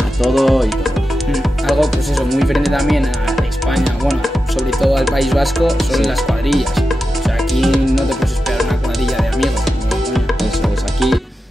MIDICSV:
0, 0, Header, 1, 7, 480
1, 0, Start_track
1, 0, Key_signature, 1, "minor"
1, 0, Tempo, 483871
1, 473, Time_signature, 4, 2, 24, 8
1, 11097, End_track
2, 0, Start_track
2, 0, Title_t, "Synth texture"
2, 0, Program_c, 0, 99
2, 0, Note_on_c, 0, 69, 89
2, 0, Note_on_c, 0, 81, 96
2, 6234, Note_on_c, 0, 76, 96
2, 6261, Note_off_c, 0, 81, 0
2, 11097, Note_off_c, 0, 69, 0
2, 11097, Note_off_c, 0, 76, 0
2, 11097, End_track
3, 0, Start_track
3, 0, Title_t, "Ambient pad"
3, 0, Program_c, 1, 92
3, 0, Note_on_c, 1, 64, 93
3, 0, Note_on_c, 1, 71, 81
3, 0, Note_on_c, 1, 78, 90
3, 6768, Note_on_c, 1, 79, 94
3, 6795, Note_off_c, 1, 78, 0
3, 11097, Note_off_c, 1, 64, 0
3, 11097, Note_off_c, 1, 71, 0
3, 11097, Note_off_c, 1, 79, 0
3, 11097, End_track
4, 0, Start_track
4, 0, Title_t, "FM electric piano"
4, 0, Program_c, 2, 5
4, 955, Note_on_c, 2, 67, 93
4, 1042, Note_off_c, 2, 67, 0
4, 1091, Note_on_c, 2, 67, 79
4, 1157, Note_off_c, 2, 67, 0
4, 6715, Note_on_c, 2, 64, 93
4, 6883, Note_off_c, 2, 64, 0
4, 7332, Note_on_c, 2, 64, 93
4, 7397, Note_off_c, 2, 64, 0
4, 7433, Note_on_c, 2, 64, 76
4, 7520, Note_off_c, 2, 64, 0
4, 8531, Note_on_c, 2, 69, 94
4, 8676, Note_off_c, 2, 69, 0
4, 9834, Note_on_c, 2, 67, 97
4, 10512, Note_off_c, 2, 67, 0
4, 11097, End_track
5, 0, Start_track
5, 0, Title_t, "Synth arpeggio sound"
5, 0, Program_c, 3, 84
5, 234, Note_on_c, 3, 64, 81
5, 301, Note_off_c, 3, 64, 0
5, 713, Note_on_c, 3, 64, 108
5, 781, Note_off_c, 3, 64, 0
5, 1090, Note_on_c, 3, 64, 80
5, 1141, Note_off_c, 3, 64, 0
5, 1570, Note_on_c, 3, 64, 105
5, 1621, Note_off_c, 3, 64, 0
5, 1914, Note_on_c, 3, 64, 88
5, 1981, Note_off_c, 3, 64, 0
5, 2394, Note_on_c, 3, 64, 104
5, 2461, Note_off_c, 3, 64, 0
5, 2769, Note_on_c, 3, 64, 77
5, 2821, Note_off_c, 3, 64, 0
5, 3250, Note_on_c, 3, 64, 101
5, 3301, Note_off_c, 3, 64, 0
5, 3594, Note_on_c, 3, 64, 78
5, 3661, Note_off_c, 3, 64, 0
5, 4074, Note_on_c, 3, 64, 103
5, 4141, Note_off_c, 3, 64, 0
5, 4449, Note_on_c, 3, 64, 83
5, 4501, Note_off_c, 3, 64, 0
5, 4930, Note_on_c, 3, 64, 101
5, 4981, Note_off_c, 3, 64, 0
5, 5274, Note_on_c, 3, 64, 81
5, 5341, Note_off_c, 3, 64, 0
5, 5514, Note_on_c, 3, 64, 82
5, 5615, Note_off_c, 3, 64, 0
5, 5650, Note_on_c, 3, 64, 75
5, 5727, Note_off_c, 3, 64, 0
5, 5754, Note_on_c, 3, 62, 82
5, 5821, Note_off_c, 3, 62, 0
5, 5890, Note_on_c, 3, 62, 75
5, 5941, Note_off_c, 3, 62, 0
5, 6130, Note_on_c, 3, 71, 104
5, 6207, Note_off_c, 3, 71, 0
5, 6234, Note_on_c, 3, 64, 87
5, 6301, Note_off_c, 3, 64, 0
5, 6714, Note_on_c, 3, 67, 100
5, 6781, Note_off_c, 3, 67, 0
5, 7090, Note_on_c, 3, 64, 72
5, 7141, Note_off_c, 3, 64, 0
5, 7570, Note_on_c, 3, 67, 105
5, 7621, Note_off_c, 3, 67, 0
5, 7914, Note_on_c, 3, 64, 81
5, 7981, Note_off_c, 3, 64, 0
5, 8393, Note_on_c, 3, 67, 103
5, 8461, Note_off_c, 3, 67, 0
5, 8770, Note_on_c, 3, 64, 78
5, 8821, Note_off_c, 3, 64, 0
5, 9250, Note_on_c, 3, 67, 104
5, 9301, Note_off_c, 3, 67, 0
5, 9592, Note_on_c, 3, 64, 84
5, 9660, Note_off_c, 3, 64, 0
5, 10073, Note_on_c, 3, 67, 100
5, 10140, Note_off_c, 3, 67, 0
5, 10449, Note_on_c, 3, 64, 77
5, 10501, Note_off_c, 3, 64, 0
5, 10930, Note_on_c, 3, 67, 102
5, 10981, Note_off_c, 3, 67, 0
5, 11097, End_track
6, 0, Start_track
6, 0, Title_t, "Sub bass"
6, 0, Program_c, 4, 38
6, 0, Note_on_c, 4, 33, 83
6, 314, Note_off_c, 4, 33, 0
6, 474, Note_on_c, 4, 28, 98
6, 794, Note_off_c, 4, 28, 0
6, 850, Note_on_c, 4, 28, 84
6, 927, Note_off_c, 4, 28, 0
6, 1193, Note_on_c, 4, 28, 102
6, 1380, Note_off_c, 4, 28, 0
6, 1434, Note_on_c, 4, 26, 103
6, 1535, Note_off_c, 4, 26, 0
6, 1674, Note_on_c, 4, 33, 85
6, 2235, Note_off_c, 4, 33, 0
6, 2394, Note_on_c, 4, 28, 97
6, 2715, Note_off_c, 4, 28, 0
6, 2770, Note_on_c, 4, 28, 87
6, 2847, Note_off_c, 4, 28, 0
6, 3113, Note_on_c, 4, 28, 104
6, 3300, Note_off_c, 4, 28, 0
6, 3354, Note_on_c, 4, 26, 104
6, 3455, Note_off_c, 4, 26, 0
6, 3593, Note_on_c, 4, 33, 83
6, 4154, Note_off_c, 4, 33, 0
6, 4314, Note_on_c, 4, 28, 97
6, 4634, Note_off_c, 4, 28, 0
6, 4689, Note_on_c, 4, 28, 82
6, 4767, Note_off_c, 4, 28, 0
6, 5033, Note_on_c, 4, 28, 101
6, 5220, Note_off_c, 4, 28, 0
6, 5274, Note_on_c, 4, 26, 108
6, 5375, Note_off_c, 4, 26, 0
6, 5513, Note_on_c, 4, 33, 84
6, 5994, Note_on_c, 4, 28, 80
6, 6009, Note_off_c, 4, 33, 0
6, 6181, Note_off_c, 4, 28, 0
6, 6234, Note_on_c, 4, 28, 102
6, 6554, Note_off_c, 4, 28, 0
6, 6610, Note_on_c, 4, 28, 84
6, 6687, Note_off_c, 4, 28, 0
6, 6954, Note_on_c, 4, 28, 104
6, 7141, Note_off_c, 4, 28, 0
6, 7194, Note_on_c, 4, 26, 104
6, 7295, Note_off_c, 4, 26, 0
6, 7435, Note_on_c, 4, 33, 88
6, 7995, Note_off_c, 4, 33, 0
6, 8154, Note_on_c, 4, 28, 96
6, 8474, Note_off_c, 4, 28, 0
6, 8530, Note_on_c, 4, 28, 85
6, 8607, Note_off_c, 4, 28, 0
6, 8874, Note_on_c, 4, 28, 100
6, 9061, Note_off_c, 4, 28, 0
6, 9114, Note_on_c, 4, 26, 104
6, 9215, Note_off_c, 4, 26, 0
6, 9354, Note_on_c, 4, 33, 80
6, 9914, Note_off_c, 4, 33, 0
6, 10073, Note_on_c, 4, 28, 101
6, 10394, Note_off_c, 4, 28, 0
6, 10449, Note_on_c, 4, 28, 85
6, 10527, Note_off_c, 4, 28, 0
6, 10793, Note_on_c, 4, 28, 102
6, 10980, Note_off_c, 4, 28, 0
6, 11033, Note_on_c, 4, 26, 102
6, 11097, Note_off_c, 4, 26, 0
6, 11097, End_track
7, 0, Start_track
7, 0, Title_t, "Drums"
7, 131, Note_on_c, 9, 69, 42
7, 230, Note_off_c, 9, 69, 0
7, 235, Note_on_c, 9, 42, 96
7, 334, Note_off_c, 9, 42, 0
7, 370, Note_on_c, 9, 69, 57
7, 370, Note_on_c, 9, 77, 47
7, 469, Note_off_c, 9, 69, 0
7, 469, Note_off_c, 9, 77, 0
7, 474, Note_on_c, 9, 36, 125
7, 474, Note_on_c, 9, 37, 43
7, 573, Note_off_c, 9, 36, 0
7, 573, Note_off_c, 9, 37, 0
7, 611, Note_on_c, 9, 69, 29
7, 710, Note_off_c, 9, 69, 0
7, 714, Note_on_c, 9, 77, 48
7, 715, Note_on_c, 9, 42, 100
7, 814, Note_off_c, 9, 42, 0
7, 814, Note_off_c, 9, 77, 0
7, 850, Note_on_c, 9, 37, 85
7, 851, Note_on_c, 9, 69, 58
7, 949, Note_off_c, 9, 37, 0
7, 950, Note_off_c, 9, 69, 0
7, 954, Note_on_c, 9, 36, 120
7, 1053, Note_off_c, 9, 36, 0
7, 1090, Note_on_c, 9, 77, 46
7, 1091, Note_on_c, 9, 69, 30
7, 1189, Note_off_c, 9, 77, 0
7, 1191, Note_off_c, 9, 69, 0
7, 1196, Note_on_c, 9, 42, 100
7, 1295, Note_off_c, 9, 42, 0
7, 1330, Note_on_c, 9, 37, 38
7, 1331, Note_on_c, 9, 69, 52
7, 1429, Note_off_c, 9, 37, 0
7, 1431, Note_off_c, 9, 69, 0
7, 1433, Note_on_c, 9, 77, 49
7, 1435, Note_on_c, 9, 36, 120
7, 1533, Note_off_c, 9, 77, 0
7, 1534, Note_off_c, 9, 36, 0
7, 1572, Note_on_c, 9, 69, 45
7, 1671, Note_off_c, 9, 69, 0
7, 1674, Note_on_c, 9, 37, 78
7, 1676, Note_on_c, 9, 42, 100
7, 1773, Note_off_c, 9, 37, 0
7, 1775, Note_off_c, 9, 42, 0
7, 1811, Note_on_c, 9, 77, 47
7, 1812, Note_on_c, 9, 69, 56
7, 1910, Note_off_c, 9, 77, 0
7, 1911, Note_off_c, 9, 69, 0
7, 1914, Note_on_c, 9, 36, 127
7, 1915, Note_on_c, 9, 38, 115
7, 2013, Note_off_c, 9, 36, 0
7, 2014, Note_off_c, 9, 38, 0
7, 2051, Note_on_c, 9, 69, 42
7, 2150, Note_off_c, 9, 69, 0
7, 2153, Note_on_c, 9, 37, 41
7, 2153, Note_on_c, 9, 77, 48
7, 2155, Note_on_c, 9, 42, 95
7, 2252, Note_off_c, 9, 37, 0
7, 2252, Note_off_c, 9, 77, 0
7, 2254, Note_off_c, 9, 42, 0
7, 2291, Note_on_c, 9, 69, 57
7, 2390, Note_off_c, 9, 69, 0
7, 2394, Note_on_c, 9, 36, 127
7, 2493, Note_off_c, 9, 36, 0
7, 2530, Note_on_c, 9, 37, 77
7, 2530, Note_on_c, 9, 77, 45
7, 2630, Note_off_c, 9, 37, 0
7, 2630, Note_off_c, 9, 77, 0
7, 2634, Note_on_c, 9, 64, 91
7, 2635, Note_on_c, 9, 42, 103
7, 2733, Note_off_c, 9, 64, 0
7, 2734, Note_off_c, 9, 42, 0
7, 2771, Note_on_c, 9, 69, 54
7, 2870, Note_off_c, 9, 69, 0
7, 2874, Note_on_c, 9, 36, 127
7, 2874, Note_on_c, 9, 77, 49
7, 2973, Note_off_c, 9, 36, 0
7, 2974, Note_off_c, 9, 77, 0
7, 3010, Note_on_c, 9, 37, 37
7, 3010, Note_on_c, 9, 69, 29
7, 3109, Note_off_c, 9, 69, 0
7, 3110, Note_off_c, 9, 37, 0
7, 3114, Note_on_c, 9, 42, 99
7, 3213, Note_off_c, 9, 42, 0
7, 3250, Note_on_c, 9, 69, 49
7, 3250, Note_on_c, 9, 77, 46
7, 3349, Note_off_c, 9, 69, 0
7, 3349, Note_off_c, 9, 77, 0
7, 3354, Note_on_c, 9, 36, 127
7, 3354, Note_on_c, 9, 37, 82
7, 3453, Note_off_c, 9, 36, 0
7, 3453, Note_off_c, 9, 37, 0
7, 3490, Note_on_c, 9, 69, 42
7, 3589, Note_off_c, 9, 69, 0
7, 3593, Note_on_c, 9, 42, 98
7, 3593, Note_on_c, 9, 77, 48
7, 3692, Note_off_c, 9, 42, 0
7, 3693, Note_off_c, 9, 77, 0
7, 3729, Note_on_c, 9, 64, 88
7, 3730, Note_on_c, 9, 69, 50
7, 3828, Note_off_c, 9, 64, 0
7, 3829, Note_off_c, 9, 69, 0
7, 3833, Note_on_c, 9, 37, 39
7, 3833, Note_on_c, 9, 38, 113
7, 3834, Note_on_c, 9, 36, 123
7, 3932, Note_off_c, 9, 37, 0
7, 3932, Note_off_c, 9, 38, 0
7, 3933, Note_off_c, 9, 36, 0
7, 3969, Note_on_c, 9, 69, 42
7, 3969, Note_on_c, 9, 77, 50
7, 4068, Note_off_c, 9, 69, 0
7, 4068, Note_off_c, 9, 77, 0
7, 4073, Note_on_c, 9, 42, 97
7, 4172, Note_off_c, 9, 42, 0
7, 4209, Note_on_c, 9, 37, 81
7, 4209, Note_on_c, 9, 69, 54
7, 4308, Note_off_c, 9, 37, 0
7, 4308, Note_off_c, 9, 69, 0
7, 4314, Note_on_c, 9, 36, 125
7, 4314, Note_on_c, 9, 77, 51
7, 4413, Note_off_c, 9, 36, 0
7, 4413, Note_off_c, 9, 77, 0
7, 4449, Note_on_c, 9, 69, 27
7, 4548, Note_off_c, 9, 69, 0
7, 4552, Note_on_c, 9, 42, 97
7, 4652, Note_off_c, 9, 42, 0
7, 4689, Note_on_c, 9, 69, 54
7, 4691, Note_on_c, 9, 37, 41
7, 4691, Note_on_c, 9, 77, 47
7, 4788, Note_off_c, 9, 69, 0
7, 4790, Note_off_c, 9, 37, 0
7, 4790, Note_off_c, 9, 77, 0
7, 4794, Note_on_c, 9, 36, 122
7, 4893, Note_off_c, 9, 36, 0
7, 4929, Note_on_c, 9, 69, 29
7, 5028, Note_off_c, 9, 69, 0
7, 5032, Note_on_c, 9, 42, 100
7, 5035, Note_on_c, 9, 37, 76
7, 5035, Note_on_c, 9, 77, 47
7, 5132, Note_off_c, 9, 42, 0
7, 5134, Note_off_c, 9, 37, 0
7, 5134, Note_off_c, 9, 77, 0
7, 5169, Note_on_c, 9, 69, 52
7, 5268, Note_off_c, 9, 69, 0
7, 5274, Note_on_c, 9, 36, 123
7, 5373, Note_off_c, 9, 36, 0
7, 5409, Note_on_c, 9, 69, 38
7, 5410, Note_on_c, 9, 77, 46
7, 5508, Note_off_c, 9, 69, 0
7, 5509, Note_off_c, 9, 77, 0
7, 5512, Note_on_c, 9, 42, 99
7, 5515, Note_on_c, 9, 37, 38
7, 5611, Note_off_c, 9, 42, 0
7, 5614, Note_off_c, 9, 37, 0
7, 5649, Note_on_c, 9, 69, 48
7, 5748, Note_off_c, 9, 69, 0
7, 5753, Note_on_c, 9, 38, 105
7, 5754, Note_on_c, 9, 36, 127
7, 5754, Note_on_c, 9, 77, 47
7, 5852, Note_off_c, 9, 38, 0
7, 5853, Note_off_c, 9, 36, 0
7, 5854, Note_off_c, 9, 77, 0
7, 5889, Note_on_c, 9, 69, 40
7, 5891, Note_on_c, 9, 37, 82
7, 5989, Note_off_c, 9, 69, 0
7, 5990, Note_off_c, 9, 37, 0
7, 5994, Note_on_c, 9, 42, 97
7, 6093, Note_off_c, 9, 42, 0
7, 6130, Note_on_c, 9, 69, 50
7, 6130, Note_on_c, 9, 77, 47
7, 6229, Note_off_c, 9, 69, 0
7, 6230, Note_off_c, 9, 77, 0
7, 6234, Note_on_c, 9, 36, 114
7, 6235, Note_on_c, 9, 77, 46
7, 6333, Note_off_c, 9, 36, 0
7, 6334, Note_off_c, 9, 77, 0
7, 6474, Note_on_c, 9, 42, 96
7, 6474, Note_on_c, 9, 51, 83
7, 6475, Note_on_c, 9, 37, 40
7, 6475, Note_on_c, 9, 64, 79
7, 6573, Note_off_c, 9, 42, 0
7, 6573, Note_off_c, 9, 51, 0
7, 6574, Note_off_c, 9, 37, 0
7, 6574, Note_off_c, 9, 64, 0
7, 6610, Note_on_c, 9, 69, 52
7, 6611, Note_on_c, 9, 77, 46
7, 6709, Note_off_c, 9, 69, 0
7, 6710, Note_off_c, 9, 77, 0
7, 6714, Note_on_c, 9, 36, 119
7, 6813, Note_off_c, 9, 36, 0
7, 6851, Note_on_c, 9, 37, 74
7, 6851, Note_on_c, 9, 69, 30
7, 6950, Note_off_c, 9, 69, 0
7, 6951, Note_off_c, 9, 37, 0
7, 6955, Note_on_c, 9, 42, 97
7, 6955, Note_on_c, 9, 51, 85
7, 6955, Note_on_c, 9, 77, 45
7, 7054, Note_off_c, 9, 42, 0
7, 7054, Note_off_c, 9, 51, 0
7, 7054, Note_off_c, 9, 77, 0
7, 7091, Note_on_c, 9, 69, 51
7, 7190, Note_off_c, 9, 69, 0
7, 7194, Note_on_c, 9, 36, 125
7, 7293, Note_off_c, 9, 36, 0
7, 7331, Note_on_c, 9, 69, 40
7, 7332, Note_on_c, 9, 37, 39
7, 7332, Note_on_c, 9, 77, 45
7, 7430, Note_off_c, 9, 69, 0
7, 7431, Note_off_c, 9, 37, 0
7, 7431, Note_off_c, 9, 77, 0
7, 7434, Note_on_c, 9, 42, 94
7, 7434, Note_on_c, 9, 51, 89
7, 7534, Note_off_c, 9, 42, 0
7, 7534, Note_off_c, 9, 51, 0
7, 7570, Note_on_c, 9, 64, 79
7, 7570, Note_on_c, 9, 69, 49
7, 7670, Note_off_c, 9, 64, 0
7, 7670, Note_off_c, 9, 69, 0
7, 7674, Note_on_c, 9, 36, 121
7, 7674, Note_on_c, 9, 37, 81
7, 7674, Note_on_c, 9, 77, 43
7, 7675, Note_on_c, 9, 38, 107
7, 7773, Note_off_c, 9, 36, 0
7, 7773, Note_off_c, 9, 37, 0
7, 7773, Note_off_c, 9, 77, 0
7, 7774, Note_off_c, 9, 38, 0
7, 7810, Note_on_c, 9, 69, 40
7, 7910, Note_off_c, 9, 69, 0
7, 7914, Note_on_c, 9, 42, 94
7, 7914, Note_on_c, 9, 51, 80
7, 8013, Note_off_c, 9, 42, 0
7, 8013, Note_off_c, 9, 51, 0
7, 8050, Note_on_c, 9, 77, 46
7, 8051, Note_on_c, 9, 69, 52
7, 8149, Note_off_c, 9, 77, 0
7, 8150, Note_off_c, 9, 69, 0
7, 8154, Note_on_c, 9, 36, 113
7, 8155, Note_on_c, 9, 37, 41
7, 8253, Note_off_c, 9, 36, 0
7, 8254, Note_off_c, 9, 37, 0
7, 8290, Note_on_c, 9, 69, 28
7, 8389, Note_off_c, 9, 69, 0
7, 8394, Note_on_c, 9, 42, 91
7, 8394, Note_on_c, 9, 51, 92
7, 8395, Note_on_c, 9, 77, 45
7, 8493, Note_off_c, 9, 42, 0
7, 8493, Note_off_c, 9, 51, 0
7, 8494, Note_off_c, 9, 77, 0
7, 8530, Note_on_c, 9, 37, 83
7, 8530, Note_on_c, 9, 69, 56
7, 8629, Note_off_c, 9, 69, 0
7, 8630, Note_off_c, 9, 37, 0
7, 8634, Note_on_c, 9, 36, 120
7, 8733, Note_off_c, 9, 36, 0
7, 8770, Note_on_c, 9, 69, 30
7, 8771, Note_on_c, 9, 77, 44
7, 8869, Note_off_c, 9, 69, 0
7, 8870, Note_off_c, 9, 77, 0
7, 8874, Note_on_c, 9, 42, 88
7, 8874, Note_on_c, 9, 51, 91
7, 8974, Note_off_c, 9, 42, 0
7, 8974, Note_off_c, 9, 51, 0
7, 9010, Note_on_c, 9, 69, 52
7, 9011, Note_on_c, 9, 37, 38
7, 9110, Note_off_c, 9, 37, 0
7, 9110, Note_off_c, 9, 69, 0
7, 9114, Note_on_c, 9, 36, 107
7, 9114, Note_on_c, 9, 77, 48
7, 9213, Note_off_c, 9, 36, 0
7, 9214, Note_off_c, 9, 77, 0
7, 9250, Note_on_c, 9, 69, 42
7, 9349, Note_off_c, 9, 69, 0
7, 9354, Note_on_c, 9, 37, 78
7, 9354, Note_on_c, 9, 42, 96
7, 9354, Note_on_c, 9, 51, 90
7, 9453, Note_off_c, 9, 42, 0
7, 9453, Note_off_c, 9, 51, 0
7, 9454, Note_off_c, 9, 37, 0
7, 9489, Note_on_c, 9, 69, 53
7, 9491, Note_on_c, 9, 77, 44
7, 9588, Note_off_c, 9, 69, 0
7, 9590, Note_off_c, 9, 77, 0
7, 9593, Note_on_c, 9, 38, 107
7, 9594, Note_on_c, 9, 36, 117
7, 9692, Note_off_c, 9, 38, 0
7, 9693, Note_off_c, 9, 36, 0
7, 9730, Note_on_c, 9, 69, 40
7, 9829, Note_off_c, 9, 69, 0
7, 9833, Note_on_c, 9, 42, 89
7, 9833, Note_on_c, 9, 51, 91
7, 9834, Note_on_c, 9, 37, 41
7, 9834, Note_on_c, 9, 77, 42
7, 9932, Note_off_c, 9, 42, 0
7, 9932, Note_off_c, 9, 51, 0
7, 9933, Note_off_c, 9, 37, 0
7, 9933, Note_off_c, 9, 77, 0
7, 9969, Note_on_c, 9, 69, 54
7, 10068, Note_off_c, 9, 69, 0
7, 10074, Note_on_c, 9, 36, 118
7, 10173, Note_off_c, 9, 36, 0
7, 10210, Note_on_c, 9, 37, 84
7, 10210, Note_on_c, 9, 77, 43
7, 10309, Note_off_c, 9, 37, 0
7, 10309, Note_off_c, 9, 77, 0
7, 10313, Note_on_c, 9, 42, 88
7, 10313, Note_on_c, 9, 51, 89
7, 10314, Note_on_c, 9, 64, 84
7, 10412, Note_off_c, 9, 42, 0
7, 10412, Note_off_c, 9, 51, 0
7, 10413, Note_off_c, 9, 64, 0
7, 10449, Note_on_c, 9, 69, 56
7, 10548, Note_off_c, 9, 69, 0
7, 10553, Note_on_c, 9, 36, 113
7, 10554, Note_on_c, 9, 77, 44
7, 10653, Note_off_c, 9, 36, 0
7, 10653, Note_off_c, 9, 77, 0
7, 10689, Note_on_c, 9, 69, 30
7, 10690, Note_on_c, 9, 37, 41
7, 10788, Note_off_c, 9, 69, 0
7, 10789, Note_off_c, 9, 37, 0
7, 10793, Note_on_c, 9, 42, 91
7, 10793, Note_on_c, 9, 51, 88
7, 10892, Note_off_c, 9, 42, 0
7, 10892, Note_off_c, 9, 51, 0
7, 10929, Note_on_c, 9, 69, 53
7, 10930, Note_on_c, 9, 77, 41
7, 11028, Note_off_c, 9, 69, 0
7, 11029, Note_off_c, 9, 77, 0
7, 11034, Note_on_c, 9, 36, 107
7, 11034, Note_on_c, 9, 37, 86
7, 11097, Note_off_c, 9, 36, 0
7, 11097, Note_off_c, 9, 37, 0
7, 11097, End_track
0, 0, End_of_file